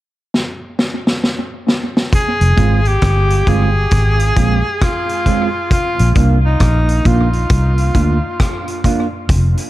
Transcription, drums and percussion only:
0.34 snare medium
0.79 snare medium
1.07 snare medium
1.24 snare medium
1.68 snare medium
1.97 snare loud
2.13 kick loud
2.13 closed hi-hat medium
2.41 closed hi-hat medium
2.57 kick medium
2.57 closed hi-hat medium
2.85 closed hi-hat soft
3.02 kick loud
3.02 cross-stick loud
3.02 closed hi-hat medium
3.30 closed hi-hat soft
3.47 kick medium
3.47 closed hi-hat medium
3.91 kick loud
3.91 closed hi-hat medium
4.19 closed hi-hat soft
4.36 kick medium
4.36 closed hi-hat medium
4.81 kick loud
4.81 cross-stick loud
4.81 closed hi-hat medium
5.09 closed hi-hat soft
5.26 kick medium
5.26 closed hi-hat medium
5.71 kick loud
5.71 closed hi-hat medium
5.99 closed hi-hat medium
6.15 kick medium
6.15 closed hi-hat medium
6.60 kick loud
6.60 cross-stick loud
6.60 closed hi-hat medium
6.89 closed hi-hat soft
7.05 kick medium
7.05 closed hi-hat medium
7.33 closed hi-hat soft
7.50 kick loud
7.50 closed hi-hat medium
7.78 closed hi-hat soft
7.94 kick medium
7.94 closed hi-hat medium
8.39 kick loud
8.39 cross-stick loud
8.39 closed hi-hat medium
8.68 closed hi-hat soft
8.84 kick medium
8.84 closed hi-hat medium
9.29 kick loud
9.29 closed hi-hat loud
9.57 closed hi-hat medium

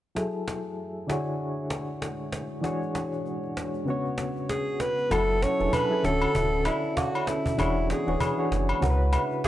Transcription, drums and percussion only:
0.16 cajon slap medium
0.48 cajon slap medium
1.10 cajon slap medium
1.70 cajon slap medium
2.02 cajon slap medium
2.33 cajon slap medium
2.64 cajon slap medium
2.82 cajon slap soft
2.95 cajon slap medium
3.12 cajon slap soft
3.26 cajon slap soft
3.44 cajon slap soft
3.57 cajon slap medium
3.74 cajon slap soft
3.88 cajon slap soft
4.06 cajon slap soft
4.18 cajon slap medium
4.36 cajon slap soft
4.49 cajon slap loud
4.67 cajon slap soft
4.80 cajon slap medium
4.98 cajon slap soft
5.11 cajon bass loud
5.11 cajon slap medium
5.11 high agogo medium
5.29 cajon slap soft
5.42 cajon slap loud
5.60 cajon slap medium
5.73 cajon bass loud
5.73 high agogo medium
6.04 cajon slap medium
6.22 cajon slap soft
6.22 high agogo medium
6.35 cajon bass loud
6.53 cajon slap soft
6.65 cajon slap medium
6.65 high agogo medium
6.84 cajon slap soft
6.97 cajon bass medium
6.97 cajon slap loud
6.97 low woodblock medium
7.15 cajon slap soft
7.15 high agogo medium
7.27 cajon slap loud
7.46 cajon bass loud
7.59 cajon bass loud
7.59 cajon slap medium
7.59 high agogo medium
7.77 cajon slap soft
7.90 cajon slap loud
8.07 cajon slap medium
8.20 cajon bass loud
8.20 high agogo medium
8.38 cajon slap soft
8.52 cajon slap medium
8.69 cajon slap soft
8.69 high agogo medium
8.82 cajon bass loud
9.00 cajon slap soft
9.13 cajon slap loud
9.13 high agogo medium
9.31 cajon slap soft
9.44 cajon bass medium
9.44 cajon slap loud
9.44 low woodblock medium

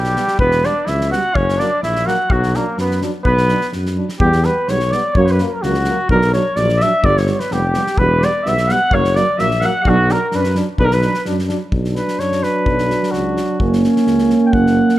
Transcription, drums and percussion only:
0.04 snare soft
0.16 snare soft
0.28 snare soft
0.39 kick medium
0.51 snare soft
0.64 snare soft
0.87 snare soft
1.01 snare soft
1.13 snare soft
1.35 kick medium
1.49 snare soft
1.60 snare soft
1.83 snare soft
1.96 snare soft
2.08 snare soft
2.30 kick loud
2.43 snare soft
2.54 snare soft
2.78 snare soft
2.91 snare soft
3.02 snare soft
3.25 kick medium
3.38 snare soft
3.49 snare soft
3.61 snare soft
3.73 snare soft
3.86 snare soft
4.09 snare soft
4.20 kick medium
4.32 snare soft
4.43 snare soft
4.68 snare soft
4.80 snare soft
4.92 snare soft
5.15 kick loud
5.27 snare soft
5.39 snare soft
5.63 snare soft
5.74 snare soft
5.84 snare soft
6.09 kick medium
6.22 snare soft
6.33 snare soft
6.56 snare soft
6.69 snare soft
6.81 snare soft
7.04 kick medium
7.17 snare soft
7.27 snare soft
7.40 snare soft
7.51 snare soft
7.74 snare soft
7.87 snare soft
7.98 kick medium
8.22 snare soft
8.46 snare soft
8.58 snare soft
8.69 snare soft
8.91 kick medium
9.04 snare soft
9.16 snare soft
9.39 snare soft
9.51 snare soft
9.61 snare soft
9.85 kick medium
10.09 snare soft
10.32 snare soft
10.44 snare soft
10.55 snare soft
10.78 kick medium
10.91 snare soft
11.02 snare soft
11.14 snare soft
11.25 snare soft
11.39 snare soft
11.49 snare soft
11.72 kick medium
11.84 snare soft
11.96 snare soft
12.08 snare soft
12.20 snare soft
12.32 snare soft
12.43 snare soft
12.66 kick medium
12.78 snare soft
12.90 snare soft
13.03 snare soft
13.13 snare soft
13.37 snare soft
13.60 kick medium
13.73 snare soft
13.84 snare soft
13.96 snare soft
14.07 snare soft
14.18 snare soft
14.30 snare soft
14.53 kick medium
14.67 snare soft
14.89 snare soft

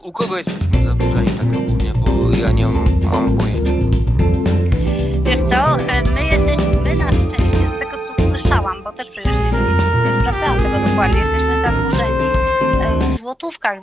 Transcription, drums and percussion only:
0.20 snare medium
0.47 snare medium
0.61 mid tom medium
0.73 kick loud
0.73 closed hi-hat medium
0.88 closed hi-hat soft
1.01 snare soft
1.01 closed hi-hat medium
1.15 snare soft
1.27 snare loud
1.27 closed hi-hat medium
1.42 closed hi-hat soft
1.53 closed hi-hat medium
1.68 closed hi-hat soft
1.80 kick medium
1.80 closed hi-hat medium
1.95 closed hi-hat soft
2.06 kick medium
2.06 closed hi-hat medium
2.21 closed hi-hat soft
2.33 snare loud
2.33 closed hi-hat medium
2.48 kick medium
2.60 open hi-hat medium
2.74 closed hi-hat soft
2.86 kick loud
2.86 closed hi-hat medium
3.01 snare soft
3.01 closed hi-hat soft
3.13 snare soft
3.13 closed hi-hat medium
3.28 closed hi-hat soft
3.39 snare loud
3.39 closed hi-hat medium
3.54 closed hi-hat soft
3.66 closed hi-hat medium
3.81 closed hi-hat soft
3.93 kick medium
3.93 closed hi-hat medium
4.07 closed hi-hat soft
4.19 kick medium
4.19 closed hi-hat medium
4.34 closed hi-hat soft
4.45 snare loud
4.45 closed hi-hat medium
4.60 closed hi-hat soft
4.72 kick loud
4.72 open hi-hat medium
4.87 closed hi-hat soft
4.99 closed hi-hat medium
5.13 closed hi-hat soft
5.25 closed hi-hat medium
5.52 snare loud
5.52 closed hi-hat medium
5.67 closed hi-hat soft
5.79 closed hi-hat medium
5.93 closed hi-hat soft
6.05 kick medium
6.05 closed hi-hat medium
6.20 closed hi-hat soft
6.32 kick medium
6.32 closed hi-hat medium
6.47 closed hi-hat soft
6.58 snare loud
6.58 closed hi-hat medium
6.73 kick medium
6.85 open hi-hat medium
7.00 closed hi-hat soft
7.12 kick medium
7.12 snare medium
7.38 kick medium
7.38 snare medium
7.53 kick loud
7.53 snare medium
8.18 kick medium
8.18 snare medium
8.45 kick medium
8.45 snare medium
9.25 kick medium
9.25 crash medium
9.52 snare soft
9.52 closed hi-hat medium
9.79 snare medium
9.79 closed hi-hat medium
10.06 closed hi-hat medium
10.20 kick medium
10.33 closed hi-hat medium
10.59 kick medium
10.59 closed hi-hat medium
10.86 snare loud
10.86 closed hi-hat medium
11.13 kick loud
11.13 closed hi-hat medium
11.39 closed hi-hat medium
11.66 closed hi-hat medium
11.93 snare loud
11.93 closed hi-hat medium
12.20 closed hi-hat medium
12.34 kick medium
12.47 closed hi-hat medium
12.73 kick medium
12.73 closed hi-hat medium
13.00 snare loud
13.00 closed hi-hat medium

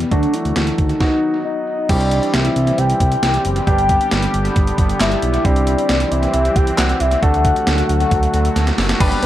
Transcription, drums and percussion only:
0.00 closed hi-hat medium
0.12 kick loud
0.12 closed hi-hat medium
0.23 closed hi-hat soft
0.34 closed hi-hat medium
0.45 closed hi-hat medium
0.56 snare loud
0.56 closed hi-hat medium
0.67 closed hi-hat medium
0.78 kick medium
0.78 closed hi-hat medium
0.89 closed hi-hat soft
1.00 kick loud
1.00 snare medium
1.89 kick loud
1.89 closed hi-hat medium
1.89 crash medium
2.01 closed hi-hat medium
2.11 closed hi-hat medium
2.23 closed hi-hat medium
2.34 snare loud
2.34 closed hi-hat medium
2.45 closed hi-hat medium
2.56 closed hi-hat medium
2.67 closed hi-hat soft
2.78 closed hi-hat medium
2.90 closed hi-hat medium
3.00 kick medium
3.00 closed hi-hat medium
3.12 closed hi-hat medium
3.23 snare loud
3.23 closed hi-hat medium
3.34 closed hi-hat medium
3.45 closed hi-hat medium
3.56 closed hi-hat medium
3.67 kick loud
3.67 closed hi-hat medium
3.78 closed hi-hat medium
3.89 kick medium
3.89 closed hi-hat medium
4.01 closed hi-hat medium
4.11 snare loud
4.11 closed hi-hat medium
4.22 closed hi-hat medium
4.34 closed hi-hat medium
4.45 closed hi-hat soft
4.56 kick medium
4.56 closed hi-hat medium
4.67 closed hi-hat medium
4.78 kick medium
4.78 closed hi-hat medium
4.89 closed hi-hat medium
5.01 snare loud
5.01 clap medium
5.01 closed hi-hat medium
5.12 closed hi-hat medium
5.22 closed hi-hat medium
5.34 closed hi-hat medium
5.45 kick loud
5.45 closed hi-hat medium
5.56 closed hi-hat medium
5.67 closed hi-hat medium
5.79 closed hi-hat medium
5.89 snare loud
5.89 closed hi-hat medium
6.00 closed hi-hat medium
6.12 closed hi-hat medium
6.23 closed hi-hat soft
6.34 closed hi-hat medium
6.45 closed hi-hat medium
6.56 kick medium
6.56 closed hi-hat medium
6.67 closed hi-hat medium
6.78 snare loud
6.78 clap medium
6.78 closed hi-hat medium
6.89 closed hi-hat medium
7.00 closed hi-hat medium
7.11 closed hi-hat medium
7.23 kick loud
7.23 closed hi-hat medium
7.34 closed hi-hat medium
7.45 kick medium
7.45 closed hi-hat medium
7.56 closed hi-hat medium
7.67 snare loud
7.67 closed hi-hat medium
7.78 closed hi-hat medium
7.89 closed hi-hat medium
8.00 closed hi-hat soft
8.11 kick loud
8.11 closed hi-hat medium
8.23 closed hi-hat medium
8.34 closed hi-hat medium
8.45 closed hi-hat medium
8.56 snare medium
8.56 closed hi-hat medium
8.67 snare medium
8.67 closed hi-hat medium
8.78 snare loud
8.78 open hi-hat medium
8.89 snare medium
8.89 closed hi-hat medium
9.00 kick loud
9.00 closed hi-hat medium
9.00 crash loud
9.12 closed hi-hat medium
9.23 closed hi-hat medium

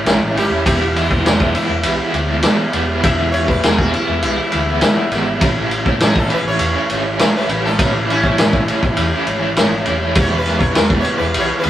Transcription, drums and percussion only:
0.06 snare loud
0.06 ride medium
0.37 snare soft
0.37 ride medium
0.66 kick loud
0.66 ride loud
0.96 ride medium
1.11 kick medium
1.26 snare loud
1.26 ride medium
1.40 kick medium
1.55 ride medium
1.83 ride loud
2.14 ride medium
2.42 snare loud
2.42 ride medium
2.73 ride medium
3.03 kick loud
3.03 ride loud
3.34 ride medium
3.48 kick medium
3.63 snare loud
3.63 ride medium
3.78 kick medium
3.94 ride medium
4.22 ride medium
4.52 ride medium
4.81 snare loud
4.81 ride medium
5.12 snare soft
5.12 ride medium
5.41 kick loud
5.41 ride medium
5.71 ride medium
5.86 kick medium
6.00 snare loud
6.00 ride medium
6.16 kick medium
6.30 ride medium
6.59 ride loud
6.90 ride medium
7.19 snare loud
7.19 ride medium
7.49 ride medium
7.66 snare soft
7.79 kick loud
7.79 ride loud
8.10 ride medium
8.24 kick medium
8.38 snare loud
8.38 ride medium
8.53 kick medium
8.68 ride medium
8.83 kick medium
8.97 ride medium
9.27 ride medium
9.56 snare loud
9.56 ride medium
9.86 ride medium
10.15 kick loud
10.15 ride medium
10.46 snare soft
10.46 ride medium
10.61 kick medium
10.75 snare loud
10.75 ride medium
10.90 kick medium
11.05 ride medium
11.34 ride loud
11.64 ride medium

